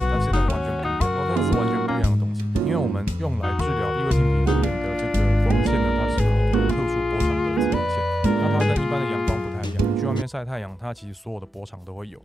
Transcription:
Already playing: B1 F#4 B4
0.14 G#1
0.31 F#1 D#4 F#4, snare, ride
0.48 D#2 C#4 F#4, kick, ride
0.84 D#4 F#4
1.00 F#2 F#4 A#4, kick, hi-hat pedal, ride
1.36 F#3 A#3 C#4 D#4 F4 G#4, ride
1.52 A#2 F#4 A#4, kick, ride
1.88 A#3 C#4
2.03 G#2, kick, hi-hat pedal, ride
2.39 ride
2.55 F#2 F#3 A#3 C#4 D#4 F4, kick, ride
3.07 F2, kick, hi-hat pedal, ride
3.43 D#4 F#4
3.59 D#2 F#4 A#4, kick, ride
4.10 C#2 F4 A#4, kick, hi-hat pedal, ride
4.46 G#3 A#3 B3 D4 D#4 F#4 G#4, snare, ride
4.62 A#1 D4 F4, kick, ride
4.99 ride
5.14 G#1, kick, hi-hat pedal, ride
5.50 G#3 A#3 B3 D4 F4 G#4 B4, ride
5.65 A#1 A#4 D5, kick, ride
6.17 G#1 G#4 B4, kick, hi-hat pedal, ride
6.52 G#3 A#3 B3 D4 F4 F#4 A#4, ride
6.69 A#1 F4 G#4, kick, ride
7.20 D2, kick, hi-hat pedal, ride
7.57 G#3 A#3 B3 D4 F4 G#4 B4
7.72 F2 B4 D5, kick, ride
8.24 G#2 G#3 A#3 B3 D4 F4 A#4 D5, kick, hi-hat pedal, ride
8.59 G#4 B4, snare, ride
8.75 A#2 F4 G#4, kick, ride
9.27 F#2, kick, hi-hat pedal, ride
9.63 snare, ride
9.79 G#2 G#3 A#3 B3 D4 F4, kick, ride
10.15 snare

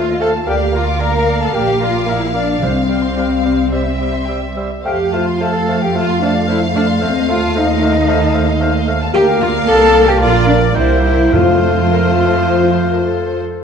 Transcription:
Already playing: D#2 A3 F4 F5
0.10 D#5
0.20 A3 A4 C5 F5 A5
0.36 A5
0.46 D2 A#3 G4 D5 F5 G5
0.62 F5
0.73 A#3 F4 D5 F5 A#5
0.87 D6
0.98 A#3 A#4 D5 F5 A#5
1.15 F5
1.26 A#3 D5 F5
1.39 A4 F5 A5
1.52 A#1 A#3 G4 D5 F5 G5
1.56 D5
1.69 F5
1.79 A#3 F4 D5 F5 A#5
1.97 D6
2.06 A#3 E4 D5 E5 F5 A#5
2.22 F5
2.34 A#3 D4 D5 F5
2.50 F5
2.61 C2 C3 G3 C4 C5 F5
2.77 F5
2.89 G3 C5 F5 G5
3.04 C6
3.16 G3 C5 F5 G5
3.30 F5
3.44 G3 C5 F5
3.57 F5
3.71 G3 C5 E5
3.85 E5
3.99 G3 C5 E5 G5
4.14 C6
4.26 G3 C5 E5 G5
4.42 E5
4.56 G3 C5 E5
4.70 E5
4.84 F2 A3 G4 C5 F5 G5
4.98 F5
5.12 A3 F4 C5 F5 A5
5.27 C6
5.40 A3 A4 C5 F5 A5
5.55 F5
5.68 A3 C5 F5
5.81 G4 F5 G5
5.94 A3 F4 C5 F5 A5
6.10 C6
6.21 A3 D4 C5 D5 F5 A5
6.35 F5
6.47 A3 E4 C5 E5 F5
6.62 F5
6.74 A3 D4 C5 D5 F5 A5
6.88 C6
7.01 D#2 A3 C4 C5 F5
7.14 D#5
7.27 A3 F4 C5 F5
7.42 A5
7.54 A3 D#4 C5 D#5 F5
7.69 D#5
7.81 A3 C5 F5
7.95 D#5
8.07 A3 C5 F5
8.22 A5
8.34 A3 C5 F5
8.48 D#5
8.60 A3 C5 F5
8.75 D#5
8.87 A3 C5 F5
9.01 A5
9.13 D2 A#3 G4 A#4 D5 F5 G5
9.41 F4 F5
9.66 C2 A4 A5
10.08 G4 G5
10.19 A#1 A#3 F4 A#4 D5 F5
10.23 F4
10.47 D4 D5
10.74 C2 G3 A#3 E4 A#4 C5 E5 G5
11.03 E4 E5
11.32 F2 F3 A3 F4 A4 C5 F5
11.92 A#4
12.19 A4
12.49 C5
12.92 A#4
13.07 A4

